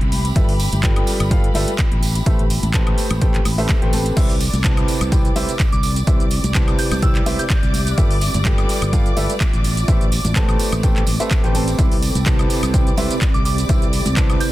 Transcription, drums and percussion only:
0.01 closed hi-hat
0.12 open hi-hat, tambourine, high conga
0.25 closed hi-hat, tambourine
0.36 kick, closed hi-hat
0.49 open hi-hat
0.60 open hi-hat, tambourine
0.72 closed hi-hat, tambourine, high conga
0.83 kick, clap, closed hi-hat
0.96 closed hi-hat, high woodblock
1.07 open hi-hat, tambourine
1.20 closed hi-hat, tambourine, high woodblock
1.31 kick, closed hi-hat, tambourine
1.44 closed hi-hat
1.54 open hi-hat, tambourine, high conga
1.68 closed hi-hat, tambourine
1.79 kick, clap, closed hi-hat
1.92 closed hi-hat
2.03 open hi-hat, tambourine
2.15 closed hi-hat, tambourine
2.26 kick, closed hi-hat
2.39 closed hi-hat
2.50 open hi-hat, tambourine
2.63 closed hi-hat, tambourine, high conga
2.73 kick, clap, closed hi-hat, tambourine
2.87 closed hi-hat, high woodblock
2.98 open hi-hat, tambourine
3.10 closed hi-hat, tambourine, high conga, high woodblock
3.21 kick, closed hi-hat, tambourine
3.34 clap, closed hi-hat
3.45 open hi-hat, tambourine, high conga, high woodblock
3.58 open hi-hat, tambourine
3.69 kick, clap, closed hi-hat, tambourine
3.82 closed hi-hat
3.93 open hi-hat, tambourine, high conga
4.06 closed hi-hat, tambourine
4.16 kick, closed hi-hat, crash, tambourine, shaker
4.30 open hi-hat, shaker
4.40 open hi-hat, tambourine
4.53 closed hi-hat, tambourine, high conga, shaker
4.64 kick, clap, closed hi-hat, tambourine, shaker
4.77 closed hi-hat, high woodblock, shaker
4.88 open hi-hat, tambourine
5.01 closed hi-hat, tambourine, high woodblock, shaker
5.12 kick, closed hi-hat, tambourine, shaker
5.25 closed hi-hat, shaker
5.36 open hi-hat, tambourine, high conga
5.49 closed hi-hat, tambourine, shaker
5.60 kick, clap, closed hi-hat, shaker
5.72 closed hi-hat, shaker
5.83 open hi-hat, tambourine
5.96 closed hi-hat, tambourine, shaker
6.07 kick, closed hi-hat, tambourine, shaker
6.20 closed hi-hat, shaker
6.31 open hi-hat, tambourine
6.44 closed hi-hat, tambourine, high conga, shaker
6.55 kick, clap, closed hi-hat, shaker
6.68 closed hi-hat, high woodblock, shaker
6.79 open hi-hat, tambourine
6.91 closed hi-hat, tambourine, high conga, high woodblock, shaker
7.02 kick, closed hi-hat, tambourine, shaker
7.15 clap, closed hi-hat, shaker
7.26 open hi-hat, tambourine, high conga
7.39 closed hi-hat, tambourine, shaker
7.50 kick, clap, closed hi-hat, shaker
7.63 closed hi-hat, shaker
7.73 open hi-hat, tambourine, high conga
7.87 closed hi-hat, tambourine, shaker
7.98 kick, closed hi-hat, shaker
8.11 open hi-hat, shaker
8.21 open hi-hat, tambourine
8.34 closed hi-hat, tambourine, high conga, shaker
8.45 kick, clap, closed hi-hat, shaker
8.58 closed hi-hat, high woodblock, shaker
8.69 open hi-hat, tambourine
8.82 closed hi-hat, tambourine, high woodblock, shaker
8.93 kick, closed hi-hat, tambourine, shaker
9.06 closed hi-hat, shaker
9.17 open hi-hat, tambourine, high conga
9.30 closed hi-hat, tambourine, shaker
9.40 kick, clap, closed hi-hat, tambourine, shaker
9.53 closed hi-hat, shaker
9.64 open hi-hat, tambourine
9.77 closed hi-hat, tambourine, shaker
9.88 kick, closed hi-hat, tambourine, shaker
10.01 closed hi-hat, shaker
10.12 open hi-hat, tambourine
10.24 closed hi-hat, tambourine, high conga, shaker
10.36 kick, clap, closed hi-hat, shaker
10.49 closed hi-hat, high woodblock, shaker
10.59 open hi-hat, tambourine
10.72 closed hi-hat, tambourine, high conga, high woodblock, shaker
10.83 kick, closed hi-hat, tambourine, shaker
10.96 clap, closed hi-hat, shaker
11.07 open hi-hat, tambourine, high conga
11.20 closed hi-hat, tambourine, shaker
11.31 kick, clap, closed hi-hat, shaker
11.44 closed hi-hat, shaker
11.55 open hi-hat, tambourine, high conga
11.67 closed hi-hat, tambourine, shaker
11.79 kick, closed hi-hat, tambourine, shaker
11.92 open hi-hat, shaker
12.02 open hi-hat, tambourine
12.15 closed hi-hat, tambourine, high conga, shaker
12.26 kick, clap, closed hi-hat, shaker
12.39 closed hi-hat, high woodblock, shaker
12.50 open hi-hat, tambourine
12.63 closed hi-hat, tambourine, high woodblock, shaker
12.74 kick, closed hi-hat, tambourine, shaker
12.87 closed hi-hat, shaker
12.97 open hi-hat, tambourine, high conga
13.10 closed hi-hat, tambourine, shaker
13.21 kick, clap, closed hi-hat, shaker
13.34 closed hi-hat, shaker
13.45 open hi-hat, tambourine
13.58 closed hi-hat, tambourine, shaker
13.69 kick, closed hi-hat, tambourine, shaker
13.82 closed hi-hat, shaker
13.93 open hi-hat, tambourine
14.05 closed hi-hat, tambourine, high conga, shaker
14.17 kick, clap, closed hi-hat, shaker
14.30 closed hi-hat, high woodblock, shaker
14.40 open hi-hat, tambourine

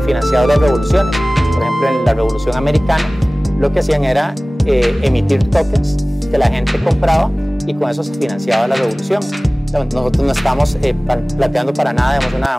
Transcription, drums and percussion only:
0.22 closed hi-hat
0.56 kick
0.68 closed hi-hat
0.76 closed hi-hat
0.83 closed hi-hat
0.91 kick, closed hi-hat
1.14 clap, closed hi-hat
1.37 kick, clap, closed hi-hat
1.45 closed hi-hat
1.52 closed hi-hat
2.06 kick, closed hi-hat
2.29 closed hi-hat
2.52 closed hi-hat
2.75 kick, closed hi-hat
2.99 clap, closed hi-hat
3.22 kick, closed hi-hat
3.45 closed hi-hat
3.91 closed hi-hat
4.37 closed hi-hat
4.60 kick, closed hi-hat
4.83 clap, closed hi-hat
5.06 kick, closed hi-hat
5.29 closed hi-hat
5.41 kick
5.52 kick, open hi-hat
5.75 kick, closed hi-hat
5.99 closed hi-hat
6.22 closed hi-hat
6.45 kick, closed hi-hat
6.68 clap, closed hi-hat
6.91 kick, closed hi-hat
7.14 closed hi-hat
7.60 closed hi-hat
8.06 closed hi-hat
8.14 closed hi-hat
8.22 closed hi-hat
8.29 closed hi-hat
8.52 clap, closed hi-hat
8.76 clap, closed hi-hat
8.83 closed hi-hat
8.91 closed hi-hat
8.99 closed hi-hat
9.22 closed hi-hat, open hi-hat
9.29 clap, closed hi-hat
9.37 closed hi-hat
9.45 kick, closed hi-hat
9.68 closed hi-hat
9.91 closed hi-hat
10.14 kick, closed hi-hat
10.37 clap, closed hi-hat
10.60 kick, closed hi-hat
10.83 closed hi-hat
11.29 closed hi-hat
11.76 closed hi-hat
11.98 kick, closed hi-hat
12.22 clap, closed hi-hat

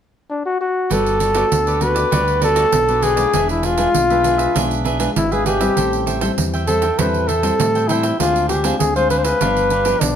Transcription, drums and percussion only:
0.91 pandeiro
1.06 pandeiro
1.20 pandeiro
1.34 pandeiro
1.52 pandeiro
1.67 pandeiro
1.81 pandeiro
1.96 pandeiro
2.12 pandeiro
2.28 pandeiro
2.42 pandeiro
2.56 pandeiro
2.72 pandeiro
2.88 pandeiro
3.02 pandeiro
3.17 pandeiro
3.33 pandeiro
3.49 pandeiro
3.63 pandeiro
3.78 pandeiro
3.94 pandeiro
4.10 pandeiro
4.24 pandeiro
4.39 pandeiro
4.56 pandeiro
4.71 pandeiro
4.85 pandeiro
5.00 pandeiro
5.16 pandeiro
5.32 pandeiro
5.46 pandeiro
5.61 pandeiro
5.77 pandeiro
5.93 pandeiro
6.07 pandeiro
6.21 pandeiro
6.38 pandeiro
6.54 pandeiro
6.67 pandeiro
6.82 pandeiro
6.99 pandeiro
7.14 pandeiro
7.29 pandeiro
7.43 pandeiro
7.60 pandeiro
7.75 pandeiro
7.89 pandeiro
8.03 pandeiro
8.20 pandeiro
8.36 pandeiro
8.49 pandeiro
8.64 pandeiro
8.80 pandeiro
8.96 pandeiro
9.10 pandeiro
9.24 pandeiro
9.41 pandeiro
9.57 pandeiro
9.70 pandeiro
9.85 pandeiro
10.01 pandeiro

